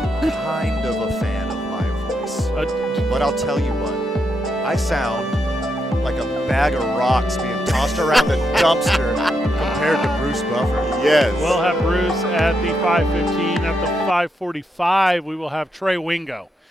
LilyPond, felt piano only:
\new Staff \with { instrumentName = "Felt piano" } { \time 4/4 \key a \dorian \tempo 4 = 102 g8 r8 a8 a'8 c'8 r8 g8 c''8 | g8 r8 a8 d''8 d'8 r8 g8 g''8 | g8 r8 c'8 e''8 e'8 r8 g8 g''8 | fis8 r8 a8 a'8 c'8 r8 a8 d'8 |
g8 r8 a8 a'8 c'8 r8 g8 c''8 | g8 r8 a8 d''8 d'8 r8 g8 g''8 | }